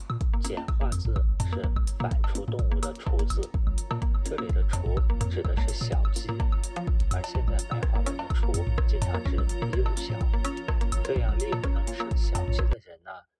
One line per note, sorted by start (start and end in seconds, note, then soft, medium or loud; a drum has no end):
0.00 12.73 F4 medium
0.00 12.73 C#5 medium
0.10 0.17 A#2 medium
0.10 12.73 A#5 medium
0.10 high woodblock medium
0.21 kick loud
0.21 closed hi-hat soft
0.34 0.36 A#3 medium
0.45 0.51 A#3 medium
0.45 0.52 A#3 medium
0.45 0.52 C#4 medium
0.45 0.52 F4 medium
0.45 open hi-hat medium
0.45 high woodblock soft
0.57 0.67 A#3 medium
0.57 0.67 C#4 medium
0.57 0.67 F4 medium
0.57 cowbell medium
0.68 kick loud
0.68 closed hi-hat soft
0.68 high woodblock medium
0.81 0.83 A#3 medium
0.92 1.01 F2 loud
0.92 open hi-hat medium
0.92 high woodblock soft
1.05 1.34 A#1 medium
1.05 mid tom medium
1.16 kick loud
1.16 high woodblock medium
1.40 1.56 F2 loud
1.40 mid tom medium
1.40 open hi-hat medium
1.40 cowbell medium
1.53 1.55 A#3 medium
1.53 high woodblock soft
1.64 1.72 A#1 medium
1.64 1.70 A#3 medium
1.64 kick loud
1.76 1.84 A#1 loud
1.76 kick medium
1.76 high conga medium
1.76 high woodblock medium
1.87 open hi-hat medium
2.00 2.08 A#2 medium
2.00 2.02 A#3 medium
2.00 high woodblock soft
2.11 kick loud
2.11 closed hi-hat soft
2.24 cowbell medium
2.24 high woodblock medium
2.35 2.42 A#3 medium
2.35 2.42 C#4 medium
2.35 2.42 F4 medium
2.35 open hi-hat medium
2.48 2.58 A#3 medium
2.48 2.58 C#4 medium
2.48 2.58 F4 medium
2.48 mid tom medium
2.59 kick loud
2.59 closed hi-hat soft
2.59 high woodblock soft
2.72 2.74 A#3 medium
2.83 2.89 A#3 medium
2.83 open hi-hat medium
2.83 high woodblock medium
2.95 closed hi-hat soft
3.06 kick loud
3.06 cowbell medium
3.06 high woodblock soft
3.19 3.22 A#3 medium
3.19 closed hi-hat soft
3.30 3.39 G#1 medium
3.30 open hi-hat medium
3.30 high woodblock medium
3.43 closed hi-hat soft
3.54 3.63 A#1 loud
3.54 kick loud
3.67 3.74 A#1 loud
3.67 high conga medium
3.67 high woodblock soft
3.78 open hi-hat medium
3.91 3.98 A#2 medium
3.91 3.93 A#3 medium
3.91 cowbell medium
3.91 high woodblock medium
4.02 4.08 A#3 medium
4.02 kick loud
4.02 closed hi-hat soft
4.15 high woodblock soft
4.26 4.33 A#3 medium
4.26 4.33 C#4 medium
4.26 4.33 F4 medium
4.26 open hi-hat medium
4.38 4.41 A#3 medium
4.38 4.48 A#3 medium
4.38 4.48 C#4 medium
4.38 4.48 F4 medium
4.38 high woodblock medium
4.49 kick loud
4.49 closed hi-hat soft
4.73 4.82 F2 loud
4.73 open hi-hat medium
4.73 cowbell medium
4.73 high woodblock soft
4.86 5.15 A#1 medium
4.86 mid tom medium
4.97 kick loud
4.97 high woodblock medium
5.10 5.12 A#3 medium
5.21 5.37 F2 loud
5.21 5.27 A#3 medium
5.21 mid tom medium
5.21 open hi-hat loud
5.21 high woodblock soft
5.45 5.53 A#1 loud
5.45 kick loud
5.45 high woodblock medium
5.57 5.65 A#1 loud
5.57 5.60 A#3 medium
5.57 kick medium
5.57 cowbell medium
5.57 high conga medium
5.68 open hi-hat medium
5.81 5.89 A#2 medium
5.81 high woodblock soft
5.92 kick loud
5.92 closed hi-hat soft
6.05 high woodblock medium
6.16 6.23 A#3 medium
6.16 6.23 C#4 medium
6.16 6.23 F4 medium
6.16 open hi-hat medium
6.29 6.31 A#3 medium
6.29 6.39 A#3 medium
6.29 6.39 C#4 medium
6.29 6.39 F4 medium
6.29 mid tom medium
6.29 high woodblock soft
6.40 6.47 A#3 medium
6.40 kick loud
6.40 closed hi-hat soft
6.40 cowbell medium
6.52 high woodblock medium
6.64 open hi-hat medium
6.76 6.80 F3 loud
6.76 closed hi-hat soft
6.87 kick loud
6.87 high woodblock soft
7.00 7.08 A#1 medium
7.00 closed hi-hat soft
7.11 7.20 F2 medium
7.11 open hi-hat medium
7.11 high woodblock medium
7.24 closed hi-hat soft
7.24 cowbell medium
7.35 7.44 A#1 loud
7.35 kick loud
7.35 cowbell medium
7.48 7.55 A#1 loud
7.48 high conga medium
7.48 high woodblock soft
7.59 open hi-hat medium
7.71 7.79 A#2 medium
7.71 high woodblock medium
7.83 kick loud
7.83 cross-stick medium
7.83 closed hi-hat soft
7.95 7.98 A#3 medium
8.06 8.14 A#3 medium
8.06 8.11 C#4 loud
8.06 8.14 C#4 medium
8.06 8.14 F4 medium
8.06 open hi-hat medium
8.06 high woodblock soft
8.19 8.29 A#3 medium
8.19 8.29 C#4 medium
8.19 8.29 F4 medium
8.19 cowbell medium
8.30 kick loud
8.30 closed hi-hat soft
8.30 high woodblock medium
8.43 8.45 A#3 medium
8.54 8.63 F2 loud
8.54 open hi-hat medium
8.54 high woodblock soft
8.67 8.96 A#1 medium
8.67 mid tom medium
8.78 kick loud
8.78 cross-stick medium
8.78 high woodblock medium
9.02 9.18 F2 loud
9.02 mid tom medium
9.02 open hi-hat medium
9.02 cowbell medium
9.14 9.17 A#3 medium
9.14 cross-stick medium
9.14 high woodblock soft
9.25 9.34 A#1 loud
9.25 9.30 C#4 loud
9.25 kick loud
9.38 9.46 A#1 loud
9.38 kick medium
9.38 high conga medium
9.38 high woodblock medium
9.49 open hi-hat medium
9.62 9.69 A#2 loud
9.62 9.64 A#3 medium
9.62 high woodblock soft
9.73 kick loud
9.73 cross-stick medium
9.73 closed hi-hat soft
9.86 cowbell medium
9.86 high woodblock medium
9.97 10.04 A#3 medium
9.97 10.04 C#4 medium
9.97 10.04 F4 medium
9.97 open hi-hat medium
10.10 mid tom medium
10.21 kick loud
10.21 closed hi-hat soft
10.21 high woodblock soft
10.34 10.36 A#3 medium
10.45 10.49 C#4 loud
10.45 open hi-hat medium
10.45 high woodblock medium
10.57 closed hi-hat soft
10.68 kick loud
10.68 cross-stick medium
10.68 cowbell medium
10.68 high woodblock soft
10.81 10.83 A#3 medium
10.81 closed hi-hat soft
10.92 11.01 G#1 medium
10.92 open hi-hat medium
10.92 high woodblock medium
11.05 cross-stick medium
11.05 closed hi-hat soft
11.16 11.25 A#1 loud
11.16 kick loud
11.29 11.36 A#1 loud
11.29 high conga medium
11.29 high woodblock soft
11.40 open hi-hat medium
11.52 11.60 A#2 medium
11.52 11.55 A#3 medium
11.52 cowbell medium
11.52 high woodblock medium
11.64 11.68 C#4 loud
11.64 kick loud
11.64 cross-stick medium
11.64 closed hi-hat soft
11.76 high woodblock soft
11.87 11.95 A#3 medium
11.87 11.95 C#4 medium
11.87 11.95 F4 medium
11.87 open hi-hat medium
12.00 12.10 A#3 medium
12.00 12.03 A#3 medium
12.00 12.10 C#4 medium
12.00 12.10 F4 medium
12.00 high woodblock medium
12.11 kick loud
12.11 closed hi-hat soft
12.35 12.44 F2 loud
12.35 open hi-hat medium
12.35 cowbell medium
12.35 high woodblock soft
12.48 12.73 A#1 medium
12.48 mid tom medium
12.59 kick loud
12.59 cross-stick medium
12.59 high woodblock medium